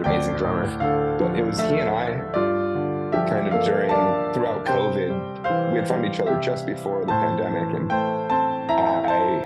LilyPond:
<<
  \new Staff \with { instrumentName = "Grand piano" } { \time 3/4 \key c \mixolydian \tempo 4 = 76 <d'' g''>4 <a' f''>4 <a' e''>8. r16 | <f' d''>4 <g' e''>8 <a' f''>8 <d'' a''>4 | <c'' g''>4 <c'' f''>4 <g' e''>8. r16 | <c'' a''>4 <c'' g''>8 <c'' a''>8 <e'' bes''>8 <c'' a''>8 | }
  \new Staff \with { instrumentName = "Grand piano" } { \clef bass \time 3/4 \key c \mixolydian d,8 a,8 d8 f8 a4 | g,8 d8 f8 bes8 d'4 | c8 g8 e8 g8 c4 | a,8 e8 a8 c'8 e'4 | }
>>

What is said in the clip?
amazing drummer. But it was he and I kind of during throughout COVID we had found each other just before the pandemic and I